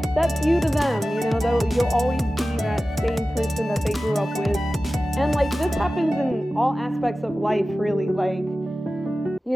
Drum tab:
HH |x-----------x---x---x---x-----------x--x--x--x--x-----------x-----------x-----------x-----------|x-----------x-----x-----x-----------x-----------x-----------x-----------x-----------x-----------|x-----------x---x---x---x-----------x--x--x--x--x-----------x-----------x-----------x-----------|x-----------x-----------x-----------x-----------x-----x-----x-----------------------------------|
CP |------------------------------------------------x-----------------------------------------------|------------------------------------------------x-----------------------------------------------|------------------------------------------------x-----------------------------------------------|------------------------------------------------x-----------------------------------------------|
SD |------------------------------------r-----------o-----------------------------------------------|------o-----------------------------------------o-----------------------------------------r-----|------------------------------------r-----------o-----------------------------------------------|------o-----------------------------------------o-----------------------------------------------|
BD |o-----------------------------------o-----o-----------------------------------o-----------------|o-----------o-----------------------o-----------------------------------o-----------o-----------|o-----------------------------------o-----o-----------------------------------o-----------------|o-----------o-----------------------o-----------------------------------------------------------|

HH |------------------------------------------------------------------------------------------------|------------------------------------------------------------------------------------------------|
CP |------------------------------------------------------------------------------------------------|------------------------------------------------------------------------------------------------|
SD |------------------------------------------------------------------------------------------------|------------------------------------------------------------------------------------------------|
BD |------------------------------------------------------------------------------------------------|------------------------------------------------------------------------------------------------|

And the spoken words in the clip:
that's you to them, you know, They'll, you'll always be that same person that they grew up with. And like this happens in all aspects of life, really. Like you